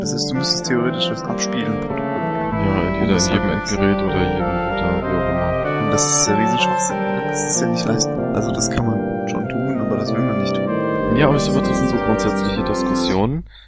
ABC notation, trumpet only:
X:1
M:3/4
L:1/8
Q:1/4=96
K:Gm
V:1 name="Trumpet"
z D C2 B,2 | A,2 =E2 D2 | G B A B c G | ^F A A c B2 |
z6 | z6 | [K:Cdor] G4 F2 |]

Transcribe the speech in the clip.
Das heißt, du müsstest theoretisch das Abspielen protokollieren. Ja, entweder in jedem Endgerät oder jedem Router, wie auch immer. Und das ist der Riesenschwachsinn, ja. Das ist ja nicht leistbar. Also das kann man schon tun, aber das will man nicht tun. Ja, aber das sind so grundsätzliche Diskussionen.